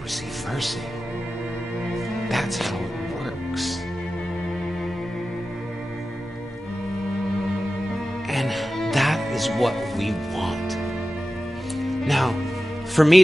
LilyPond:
<<
  \new Staff \with { instrumentName = "Cello" } { \time 4/4 \key bes \lydian \tempo 4 = 73 bes'1 | a'2 bes'2~ | bes'2. a'4 | d''2 bes'2 | }
  \new Staff \with { instrumentName = "Cello" } { \time 4/4 \key bes \lydian f'1~ | f'4 ees'4 d'2 | ees'2 e'2 | f'2 ees'2 | }
  \new Staff \with { instrumentName = "Cello" } { \time 4/4 \key bes \lydian d4~ d16 f16 e8 f8 a16 g16 f8 e16 d16 | c8 f2. r8 | g4. bes8 cis'8 e'16 d'16 cis'4 | a4. bes8 c'8 d'16 c'16 bes4 | }
  \new Staff \with { instrumentName = "Cello" } { \clef bass \time 4/4 \key bes \lydian bes,1 | f,2 bes,2 | g,2 a,2 | f,2 g,2 | }
>>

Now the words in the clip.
receive mercy. That's how it works. And that is what we want. Now, for me